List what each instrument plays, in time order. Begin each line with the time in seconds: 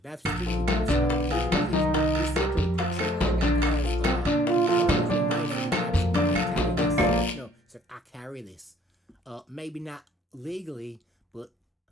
0.25 upright bass A#1, high bongo, high conga, high timbale, long guiro, claves
0.46 grand piano F3 F4 A4, high conga
0.68 trombone A3, high bongo, high conga, high timbale, low timbale, short guiro, claves
0.88 upright bass B1, grand piano D3 D4 D5, trombone B3, high conga, high timbale, short guiro
1.10 high bongo, high conga, long guiro
1.31 grand piano F3 F4 G#4, high conga, high timbale
1.52 upright bass C2, trombone D4, high bongo, low bongo, high conga, high timbale, low timbale, short guiro, claves
1.73 grand piano D#3 D#4 D#5, trombone D#4, high conga, short guiro
1.94 grand piano D#3 D#4 D#5, high bongo, high conga, high timbale, long guiro
2.15 high bongo, high conga, high timbale
2.36 grand piano G3 G4 A#4, high bongo, high conga, high timbale, low timbale, short guiro, claves
2.57 upright bass F2, high bongo, high conga, short guiro
2.78 grand piano F3 F4 F5, high bongo, high conga, high timbale, long guiro
2.99 grand piano A3 A4 C5, high bongo, high conga, high timbale, claves
3.21 upright bass A#1, high bongo, low bongo, high conga, low timbale, short guiro
3.41 grand piano D3 D4 D5, high conga, high timbale, short guiro
3.62 high bongo, high conga, high timbale, long guiro, claves
3.84 grand piano F3 F4 A4, high conga
4.04 trombone C4, high bongo, high conga, high timbale, low timbale, short guiro, claves
4.25 upright bass A#2, grand piano D3 D4 D5, trombone D4, high timbale, short guiro
4.47 trombone F4, high bongo, high conga, long guiro
4.67 grand piano F3 F4 A4, trombone F4, high conga, high timbale
4.89 upright bass A#2, trombone D4, high bongo, low bongo, high conga, high timbale, low timbale, short guiro, claves
5.09 grand piano D3 D4 D5, trombone D4, high conga, short guiro
5.29 grand piano D3 D4 D5, high bongo, high conga, high timbale, long guiro
5.51 trombone C4, high bongo, high conga, high timbale
5.72 grand piano F3 F4 A4, trombone A#3, high bongo, high conga, high timbale, low timbale, short guiro, claves
5.93 upright bass F2, high bongo, high conga, short guiro
6.14 grand piano D3 D4 D5, high bongo, high conga, high timbale, long guiro
6.35 upright bass C2, grand piano F3 F4 A4, high bongo, high conga, high timbale, claves
6.56 upright bass A#1, high bongo, low bongo, low timbale, short guiro
6.77 grand piano D3 D4 D5, high bongo, low conga, high timbale, short guiro
6.98 upright bass A#1, grand piano A#3 F4 A4 A#4 C5 D5, low bongo, low conga, low timbale, long guiro, claves